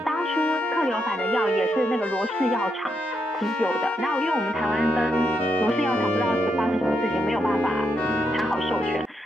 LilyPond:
<<
  \new Staff \with { instrumentName = "Trumpet" } { \time 4/4 \key bes \phrygian \tempo 4 = 106 bes'4. des''8 f''8 ees''8 des''8 c''8 | a'8 bes'8 c''8 a'8 bes'4 bes'4 | ges'4 bes'8 ees''8 d''4. r8 | bes'4 aes'4 ges'8 ces''8 bes'8 aes'8 | }
  \new Staff \with { instrumentName = "Trumpet" } { \time 4/4 \key bes \phrygian des'4 f'8 bes'8 a'4. r8 | f'4 ees'4 des'8 ges'8 f'8 ees'8 | ees'4 ges'4 f'2 | f'4 d'4 ees'4 ges'4 | }
  \new Staff \with { instrumentName = "Bass trombone" } { \clef bass \time 4/4 \key bes \phrygian r1 | r1 | ees,4. ges,8 bes,8 aes,8 ges,8 f,8 | d,8 ees,8 f,8 d,8 ees,4 ees,4 | }
>>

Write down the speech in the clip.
当初特流感的药也是那个罗氏药厂有的，然后因为我们台湾跟罗氏药厂不知道是发生什么事情，没有办法谈好授权，